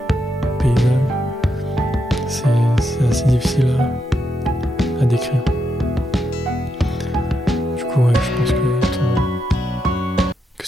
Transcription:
Already playing: steel-string acoustic guitar A3, upright piano D5 A5
0.09 fingered electric bass G1, upright piano A4, steel-string acoustic guitar A4, kick, floor tom
0.43 steel-string acoustic guitar G3, upright piano D5, floor tom
0.60 floor tom
0.76 fingered electric bass G1, steel-string acoustic guitar A3, upright piano A4, kick, snare
1.10 steel-string acoustic guitar G3, upright piano G5
1.44 fingered electric bass G1, kick, floor tom
1.77 steel-string acoustic guitar A3, upright piano A5, floor tom
1.94 floor tom
2.11 fingered electric bass F#1, steel-string acoustic guitar C#3, upright piano A4, kick, snare
2.44 steel-string acoustic guitar D3, upright piano D5
2.78 fingered electric bass E1, steel-string acoustic guitar E3 F#4, upright piano G#4, kick, floor tom
3.10 steel-string acoustic guitar B3, upright piano E5, floor tom
3.29 floor tom
3.45 fingered electric bass E1, steel-string acoustic guitar E4, upright piano G#4, kick, snare
3.78 steel-string acoustic guitar B3, upright piano F#5
4.12 fingered electric bass E1, steel-string acoustic guitar F#4, kick, floor tom
4.45 steel-string acoustic guitar E4, upright piano G#5, floor tom
4.63 floor tom
4.78 fingered electric bass E2, steel-string acoustic guitar B3, upright piano G#4, kick, snare
5.12 steel-string acoustic guitar F#4, upright piano E5
5.46 fingered electric bass E1, steel-string acoustic guitar E3 F#4, upright piano G#4, kick, floor tom
5.80 steel-string acoustic guitar B3, upright piano E5, floor tom
5.97 floor tom
6.14 fingered electric bass E1, steel-string acoustic guitar C#4, upright piano G#4, kick, snare
6.32 steel-string acoustic guitar E4
6.46 steel-string acoustic guitar B3, upright piano F#5
6.81 fingered electric bass E1, steel-string acoustic guitar F#4, kick, floor tom
7.14 steel-string acoustic guitar E4, upright piano G#5, floor tom
7.31 floor tom
7.47 fingered electric bass E2, steel-string acoustic guitar B3, upright piano G#4, kick, snare
7.81 steel-string acoustic guitar F#4, upright piano E5
8.14 fingered electric bass B1, steel-string acoustic guitar B2 F#3 D4 F#4, upright piano C#5, kick, floor tom, crash
8.49 upright piano D5, floor tom
8.81 fingered electric bass F#2, steel-string acoustic guitar B2 F#3 D4 F#4, upright piano C#5, kick, snare, floor tom
9.15 steel-string acoustic guitar D4 F#4, upright piano B5, floor tom
9.50 fingered electric bass B1, steel-string acoustic guitar F#3 D4 F#4, kick, floor tom
9.85 fingered electric bass F#2, steel-string acoustic guitar C#4 D4 F#4, upright piano C#6, floor tom
10.18 steel-string acoustic guitar B2 F#3 D4 F#4, upright piano C#5, kick, snare, floor tom

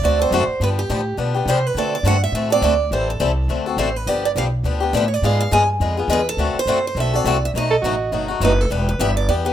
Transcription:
0.01 upright bass D2, steel-string acoustic guitar D3 A3 C4 F#4 A4 D5
0.19 steel-string acoustic guitar C4 F#4 A4 C5
0.31 upright bass F#2, steel-string acoustic guitar D3 A3 C4 F#4 A4
0.47 muted upright bass stroke
0.60 upright bass G2, steel-string acoustic guitar D3 F3 B3 D4 G4 B4
0.79 steel-string acoustic guitar G4
0.90 upright bass A2, steel-string acoustic guitar D3 F3 B3 D4 G4
1.17 upright bass B2, steel-string acoustic guitar D3 F3 B3 D4 G4
1.34 steel-string acoustic guitar B3 D4 G4
1.46 upright bass C3, steel-string acoustic guitar D3 F3 B3 D4 G4
1.50 steel-string acoustic guitar C5
1.67 steel-string acoustic guitar B4
1.75 upright bass D3, steel-string acoustic guitar D3 A3 C4 F#4 A4 D5
1.95 steel-string acoustic guitar D5
2.03 upright bass G2, steel-string acoustic guitar D3 A3 C4 F#4 A4
2.07 steel-string acoustic guitar F#5
2.24 steel-string acoustic guitar E5
2.32 upright bass A2, steel-string acoustic guitar D3 A3 C4 F#4 A4 E5
2.50 steel-string acoustic guitar C4 F#4 A4 D5
2.61 upright bass D2, steel-string acoustic guitar D3 A3 C4 F#4 A4
2.91 upright bass A1, steel-string acoustic guitar E3 G3 C4 E4 A4 C5
3.10 steel-string acoustic guitar A4
3.20 upright bass C2, steel-string acoustic guitar E3 G3 C4 E4 A4
3.48 upright bass D2, steel-string acoustic guitar D3 A3 C4 F#4 A4
3.66 steel-string acoustic guitar C4 F#4 A4
3.77 upright bass A1, steel-string acoustic guitar D3 A3 C4 F#4 A4 C5
3.96 steel-string acoustic guitar B4
4.07 upright bass G1, steel-string acoustic guitar D3 F3 B3 D4 G4 D5
4.25 steel-string acoustic guitar D5
4.35 upright bass B1, steel-string acoustic guitar D3 F3 B3 D4 G4 F5
4.63 upright bass D2, steel-string acoustic guitar D3 F3 B3 D4 G4
4.80 steel-string acoustic guitar B3 D4 G4
4.93 upright bass A2, steel-string acoustic guitar D3 F3 B3 D4 G4
4.97 steel-string acoustic guitar E5
5.08 steel-string acoustic guitar C#5
5.14 steel-string acoustic guitar D5
5.22 upright bass G#2, steel-string acoustic guitar D3 G#3 B3 F4 G#4 F5
5.41 steel-string acoustic guitar F5
5.51 upright bass G2, steel-string acoustic guitar D3 G#3 B3 F4 G#4 G#5
5.80 upright bass F2, steel-string acoustic guitar D3 G#3 B3 F4 G#4
5.97 steel-string acoustic guitar B3 F4 G#4
6.08 upright bass E2, steel-string acoustic guitar D3 G#3 B3 F4 G#4
6.13 steel-string acoustic guitar B4
6.29 steel-string acoustic guitar A4
6.37 upright bass D2, steel-string acoustic guitar D3 A3 C4 F#4 A4
6.55 muted upright bass stroke
6.59 steel-string acoustic guitar C5
6.66 upright bass F#2, steel-string acoustic guitar D3 A3 C4 F#4 A4
6.87 steel-string acoustic guitar C5
6.95 upright bass B1, steel-string acoustic guitar D3 A3 C4 F#4 A4
7.00 steel-string acoustic guitar E5
7.14 steel-string acoustic guitar C4 F#4 A4 D5
7.24 upright bass C2, steel-string acoustic guitar D3 A3 C4 F#4 A4
7.45 steel-string acoustic guitar E5
7.54 upright bass B1, steel-string acoustic guitar B2 F#3 A3 D#4 F#4 B4 D#5
7.70 soprano saxophone A4
7.82 upright bass A1, steel-string acoustic guitar B2 F#3 A3 D#4 F#4 B4, soprano saxophone F#4
8.12 upright bass G1, steel-string acoustic guitar B2 F#3 A3 D#4 F#4 B4, soprano saxophone D#4
8.28 steel-string acoustic guitar A3 D#4 F#4
8.40 upright bass F#1, steel-string acoustic guitar B2 F#3 A3 D#4 F#4 B4
8.45 steel-string acoustic guitar B4
8.61 steel-string acoustic guitar A4
8.70 upright bass E1, steel-string acoustic guitar E3 G3 B3 D4 E4 G4 B4
8.89 steel-string acoustic guitar B4
8.99 upright bass G1, steel-string acoustic guitar E3 G3 B3 D4 E4 G4 B4 E5
9.17 steel-string acoustic guitar D5
9.28 upright bass E2, steel-string acoustic guitar E3 G3 B3 D4 E4 G4 B4 D5
9.45 steel-string acoustic guitar B3 D4 G4 B4

